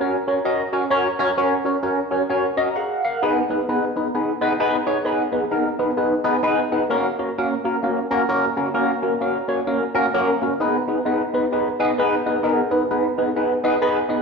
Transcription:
0.01 C#4 F#4 A#4 C#5
0.27 C#4 F#4 A#4 C#5
0.45 C#4 F#4 A#4 D#5
0.72 C#4 F#4 A#4 C#5
0.90 C#4 F#4 A#4 C#5
1.19 C#4 F#4 A#4 C#5
1.37 C#4 F#4 A#4 C#5
1.65 C#4 F#4 A#4 C#5
1.83 C#4 F#4 A#4 C#5
2.11 C#4 F#4 A#4 C#5
2.29 C#4 F#4 A#4 C#5
2.57 C#4 F#4 A#4 D#5 A#5
2.76 G#4 F5 F#5
3.04 A#4 F5 F#5
3.22 B3 D#4 G#4 B4
3.50 B3 D#4 G#4 B4
3.69 B3 D#4 G#4 B4
3.96 B3 D#4 G#4 B4
4.15 B3 D#4 G#4 B4
4.41 B3 D#4 G#4 B4
4.60 B3 D#4 G#4 B4
4.86 B3 D#4 G#4 C#5
5.05 B3 D#4 G#4 B4
5.32 B3 D#4 G#4 B4
5.51 B3 D#4 G#4 A#4
5.79 B3 D#4 G#4 B4
5.97 B3 D#4 G#4 B4
6.24 B3 D#4 G#4 B4
6.43 B3 D#4 G#4 B4
6.72 B3 D#4 G#4 B4
6.90 A#3 C#4 F#4 A#4
7.19 A#3 C#4 F#4 A#4
7.38 A#3 C#4 F#4 A#4
7.65 A#3 C#4 F#4 A#4
7.83 A#3 C#4 F#4 A#4
8.11 A#3 C#4 F#4 A#4
8.29 A#3 C#4 F#4 A#4
8.57 A#3 C#4 F#4 A#4
8.74 A#3 C#4 F#4 A#4
9.02 A#3 C#4 F#4 A#4
9.21 A#3 C#4 F#4 A#4
9.48 A#3 C#4 F#4 C#5
9.67 A#3 C#4 F#4 A#4
9.95 A#3 C#4 F#4 A#4
10.14 A#3 C#4 F#4 A#4
10.42 A#3 C#4 F#4 A#4
10.60 B3 D#4 G#4 B4
10.88 B3 D#4 G#4 B4
11.05 B3 D#4 G#4 B4
11.34 B3 D#4 G#4 B4
11.52 B3 D#4 G#4 B4
11.79 B3 D#4 G#4 B4
11.98 B3 D#4 G#4 B4
12.26 B3 D#4 G#4 B4
12.43 B3 D#4 G#4 A#4
12.71 B3 D#4 G#4 B4
12.91 B3 D#4 G#4 B4
13.18 B3 D#4 G#4 B4
13.36 B3 D#4 G#4 B4
13.64 B3 D#4 G#4 B4
13.81 B3 D#4 G#4 B4
14.09 B3 D#4 G#4 B4

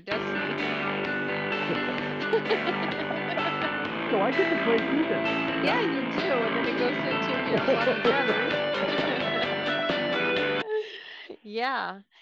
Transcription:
0.11 G1 G3, kick, open hi-hat
0.35 G1 D4
0.58 D2 B3, open hi-hat
0.82 G1 G3
1.04 G1 D4, kick, open hi-hat
1.28 G1 B3
1.52 G1 A4, open hi-hat
1.75 G1 D4, kick
1.98 G1 G3, kick, open hi-hat
2.22 G1 D4
2.45 D2 B3, open hi-hat
2.69 G1 G3
2.91 G1 D4, kick, open hi-hat
3.15 G1 B3
3.38 G1 A4, open hi-hat
3.62 G#1 D4, kick
3.85 A1 A2, kick, open hi-hat
4.09 A1 C4
4.32 E1 E4, open hi-hat
4.55 A1 G3
4.78 A1 C4, kick, open hi-hat
5.02 A1 E4
5.25 A1 A4, open hi-hat
5.48 A1 C4, kick
5.71 A1 A2, kick, open hi-hat
5.94 A1 C4
6.18 E1 E4, snare, open hi-hat
6.41 A1 G3
6.64 A1 C4, kick, snare
6.76 snare
6.87 A1 E4
6.99 high tom
7.10 A1 A4, mid tom
7.34 F#1 C4, floor tom
7.46 floor tom
7.57 G1 G3, kick, crash
7.80 D4, closed hi-hat
8.04 G1 B3 B4, snare, closed hi-hat
8.26 G1 G3, closed hi-hat
8.50 G1 D4 D5, kick, closed hi-hat
8.74 G1 G3 D5, closed hi-hat
8.87 snare
8.96 G1 D4, snare, closed hi-hat
9.20 B3 E5, kick, closed hi-hat
9.43 G1 G3 D5, kick, closed hi-hat
9.66 D4 E5, closed hi-hat
9.89 G1 B3 D5, snare, closed hi-hat
10.12 E2 G3 B4, closed hi-hat
10.36 D2 D4, kick, closed hi-hat
10.59 G3

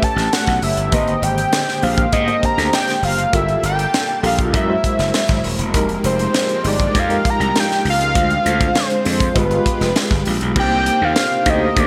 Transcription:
Already playing: A3 C#4 G4 B4
0.03 A5, kick, closed hi-hat
0.16 A1, snare, closed hi-hat
0.33 F#5, snare, closed hi-hat
0.46 B1, kick, snare, closed hi-hat
0.62 F#1 E5, open hi-hat
0.77 G1, closed hi-hat
0.92 G#1 D3 G#3 A#3 C4 G4 B4 D#5, kick, closed hi-hat
1.07 closed hi-hat
1.22 G#1 G5, closed hi-hat
1.38 closed hi-hat
1.53 snare, closed hi-hat
1.68 snare
1.82 A#1 A#3 D4 G4 C5 F5, open hi-hat
1.98 kick, closed hi-hat
2.12 G#2 D#5, kick, closed hi-hat
2.27 A#3 D4 G4 C5, closed hi-hat
2.43 A#5, kick, closed hi-hat
2.58 D2, snare, closed hi-hat
2.73 G5, snare, closed hi-hat
2.88 snare, closed hi-hat
3.02 F#1 F5, open hi-hat
3.19 closed hi-hat
3.33 G1 G3 A#3 F4 G4 A4 A#4 E5 A5, kick, closed hi-hat
3.48 closed hi-hat
3.63 G1 G5, closed hi-hat
3.79 closed hi-hat
3.94 snare, closed hi-hat
4.23 A#1 F4 G4 A4 A#4 F5, open hi-hat
4.39 kick, closed hi-hat
4.54 F#2 F#3 G#3 E4 F#4 A#4 E5, kick, closed hi-hat
4.68 G#3 E4 F#4 C5
4.84 kick, closed hi-hat
4.99 F#1, snare, closed hi-hat
5.14 snare, closed hi-hat
5.28 G#1, kick, snare, closed hi-hat
5.44 D#1, open hi-hat
5.58 E1, closed hi-hat
5.73 F1 F3 G#3 D#4 G4 A#4, kick, closed hi-hat
5.89 closed hi-hat
6.04 F1 C5, closed hi-hat
6.19 closed hi-hat
6.34 snare, closed hi-hat
6.49 closed hi-hat
6.63 G1 G#3 D#4 G4 A#4, open hi-hat
6.68 D5
6.80 kick, closed hi-hat
6.95 F2, kick, closed hi-hat
6.99 F5
7.08 G#3 D#4 G4 A#4, closed hi-hat
7.25 kick, closed hi-hat
7.30 A#5
7.40 C2, closed hi-hat
7.56 G5, snare, closed hi-hat
7.70 snare, closed hi-hat
7.85 C#2, open hi-hat
7.90 F5
8.01 closed hi-hat
8.14 D2 D3 G#3 C4 D4 F4 C5, kick, closed hi-hat
8.30 closed hi-hat
8.46 D2, closed hi-hat
8.61 kick, closed hi-hat
8.75 C5, snare, closed hi-hat
8.90 closed hi-hat
9.04 F2 G#3 D4 F4 C5, open hi-hat
9.20 kick, closed hi-hat
9.34 G1 G#3 F4 G4 B4, kick, closed hi-hat
9.39 B4
9.50 G#3 F4 G4 B4, closed hi-hat
9.66 kick, closed hi-hat
9.81 F1, snare, closed hi-hat
9.96 snare, closed hi-hat
10.11 G1, kick, snare
10.25 A#1, open hi-hat
10.41 B1, closed hi-hat
10.56 C2 C3 A#3 C4 D4 D#4 G4 B4 G5, kick, crash
10.63 C5
10.86 closed hi-hat
11.02 D#2 F5
11.16 snare, closed hi-hat
11.46 D2 A#3 C4 D#4 G4 C5 D#5, kick, closed hi-hat
11.76 D2 D5, kick, closed hi-hat

